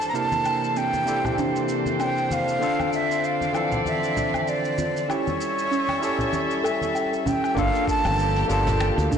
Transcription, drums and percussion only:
0.02 shaker
0.15 shaker
0.32 high conga, shaker
0.45 low woodblock, shaker
0.64 shaker
0.76 shaker
0.94 high conga, shaker
1.07 shaker
1.25 low conga, low woodblock, shaker
1.38 high conga, shaker
1.56 shaker
1.69 shaker
1.86 high conga, shaker
2.00 low woodblock, shaker
2.18 shaker
2.31 high conga, shaker
2.48 shaker
2.63 shaker
2.80 high conga, low woodblock, shaker
2.93 shaker
3.11 shaker
3.24 shaker
3.41 high conga, shaker
3.55 low woodblock, shaker
3.72 low conga, shaker
3.86 high conga, shaker
4.04 shaker
4.17 low conga, shaker
4.34 high conga, low woodblock, shaker
4.47 shaker
4.65 shaker
4.78 high conga, shaker
4.97 shaker
5.10 low woodblock, shaker
5.27 high conga, shaker
5.41 shaker
5.59 shaker
5.73 shaker
5.89 high conga, low woodblock, shaker
6.03 shaker
6.19 low conga, shaker
6.33 high conga, shaker
6.51 shaker
6.64 low woodblock, shaker
6.81 high conga, shaker
6.96 shaker
7.13 shaker
7.26 high conga, low conga, shaker
7.44 low woodblock, shaker
7.57 kick, shaker
7.74 closed hi-hat, shaker
7.88 kick, shaker
8.05 closed hi-hat, high conga, low woodblock, shaker
8.19 shaker
8.36 closed hi-hat
8.50 shaker
8.67 closed hi-hat, low conga, shaker
8.80 finger snap, high conga, low woodblock, shaker
8.99 closed hi-hat, shaker
9.11 kick, low conga, shaker

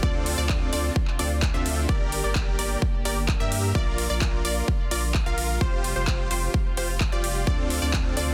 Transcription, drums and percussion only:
0.03 kick
0.26 open hi-hat
0.49 kick, clap
0.73 open hi-hat
0.96 kick
1.07 clap
1.19 open hi-hat
1.42 kick, clap
1.66 open hi-hat
1.89 kick
2.12 open hi-hat
2.35 kick, clap
2.59 open hi-hat
2.82 kick
3.05 open hi-hat
3.28 kick, clap
3.52 open hi-hat
3.75 kick
3.98 open hi-hat
4.21 kick, clap
4.45 open hi-hat
4.68 kick
4.91 open hi-hat
5.14 kick, clap
5.38 open hi-hat
5.61 kick
5.84 open hi-hat
6.07 kick, clap
6.31 open hi-hat
6.54 kick
6.77 open hi-hat
7.00 kick, clap
7.24 open hi-hat
7.47 kick
7.70 open hi-hat
7.93 kick, clap
8.17 open hi-hat

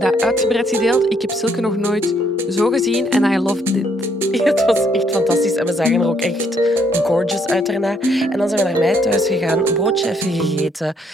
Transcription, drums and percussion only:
0.19 maracas
0.38 maracas
0.74 maracas
0.93 maracas
1.29 maracas
1.47 maracas
1.84 maracas
2.03 maracas
2.39 maracas
2.57 maracas
2.94 maracas
3.12 maracas
3.48 maracas
3.66 maracas
4.03 maracas
4.21 maracas
4.58 maracas
4.76 maracas
5.13 maracas
5.31 maracas
5.67 maracas
5.85 maracas
6.21 maracas
6.40 maracas
6.77 maracas
6.94 maracas
7.31 maracas
7.48 maracas
8.04 maracas
8.58 maracas
8.94 maracas
9.12 maracas
9.49 maracas
9.67 maracas
10.03 maracas
10.21 maracas
10.58 maracas

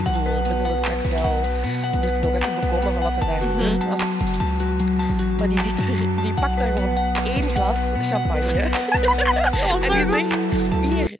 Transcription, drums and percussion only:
0.06 closed hi-hat
0.45 closed hi-hat
0.65 closed hi-hat
0.85 clap, closed hi-hat
1.05 closed hi-hat
1.11 closed hi-hat
1.18 closed hi-hat
1.24 closed hi-hat
1.44 closed hi-hat
1.64 closed hi-hat
1.83 closed hi-hat, open hi-hat
1.93 closed hi-hat
2.03 closed hi-hat
2.23 closed hi-hat
2.43 clap, closed hi-hat
2.63 closed hi-hat
2.82 closed hi-hat
3.22 closed hi-hat
3.61 closed hi-hat
3.81 closed hi-hat
4.01 clap, closed hi-hat
4.20 closed hi-hat
4.27 closed hi-hat
4.34 closed hi-hat
4.40 closed hi-hat
4.60 closed hi-hat
4.80 closed hi-hat
4.99 open hi-hat
5.19 closed hi-hat
5.39 closed hi-hat
5.58 clap, closed hi-hat
5.78 closed hi-hat
5.98 closed hi-hat
6.37 closed hi-hat
6.77 closed hi-hat
6.97 closed hi-hat
7.16 clap, closed hi-hat
7.36 closed hi-hat
7.43 closed hi-hat
7.49 closed hi-hat
7.56 closed hi-hat
7.76 closed hi-hat
8.74 clap
9.53 closed hi-hat
9.93 closed hi-hat
10.13 closed hi-hat
10.32 clap, closed hi-hat
10.52 closed hi-hat
10.58 closed hi-hat
10.65 closed hi-hat
10.72 closed hi-hat
10.92 closed hi-hat

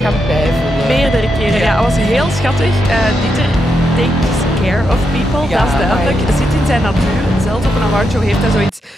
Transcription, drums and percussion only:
0.11 kick, crash
0.46 kick, crash
0.80 crash
0.97 kick
1.14 kick, crash
1.49 snare, crash
1.66 kick
1.83 kick, crash
2.03 snare
2.17 crash
2.51 crash
2.85 kick, crash
3.54 kick, open hi-hat
4.22 kick, snare, open hi-hat
4.91 kick, open hi-hat
5.60 kick, open hi-hat
6.28 kick, open hi-hat
6.97 kick, snare, open hi-hat
7.65 kick, open hi-hat
8.33 kick, crash

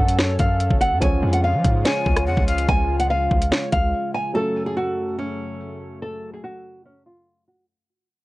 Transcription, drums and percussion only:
0.08 closed hi-hat
0.19 snare
0.39 kick, closed hi-hat
0.60 closed hi-hat
0.71 kick
0.81 closed hi-hat
1.02 kick, closed hi-hat
1.33 closed hi-hat
1.64 kick, closed hi-hat
1.85 snare, closed hi-hat
2.06 kick
2.17 cross-stick, closed hi-hat
2.37 kick
2.48 closed hi-hat
2.58 closed hi-hat
2.69 kick, closed hi-hat
3.00 closed hi-hat
3.31 kick
3.42 closed hi-hat
3.52 snare
3.72 kick, closed hi-hat

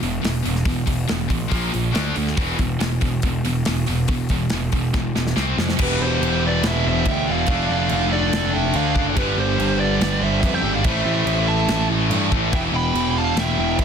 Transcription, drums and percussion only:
0.03 open hi-hat
0.25 snare, open hi-hat
0.46 open hi-hat
0.55 snare
0.66 kick, open hi-hat
0.87 kick, open hi-hat
1.09 snare, open hi-hat
1.30 kick, open hi-hat
1.51 kick, open hi-hat
1.74 open hi-hat
1.95 snare, open hi-hat
2.16 open hi-hat
2.27 snare
2.37 kick, open hi-hat
2.59 kick, open hi-hat
2.81 snare, open hi-hat
3.01 kick, open hi-hat
3.22 kick, open hi-hat
3.45 open hi-hat
3.65 snare, open hi-hat
3.87 open hi-hat
4.08 kick, open hi-hat
4.29 kick, open hi-hat
4.50 snare, open hi-hat
4.72 kick, open hi-hat
4.94 kick, snare
5.16 snare
5.27 snare
5.36 snare
5.58 snare
5.69 snare
5.79 kick, crash
6.23 crash
6.63 snare, crash
7.05 kick, crash
7.46 kick, crash
7.89 crash
8.33 snare, crash
8.73 crash
8.96 kick
9.17 kick, crash
9.60 crash
10.01 snare, crash
10.43 kick, crash
10.84 kick, crash
11.27 crash
11.68 snare, crash
12.11 crash
12.32 kick
12.53 kick, crash
12.95 crash
13.37 snare, crash
13.79 kick, crash

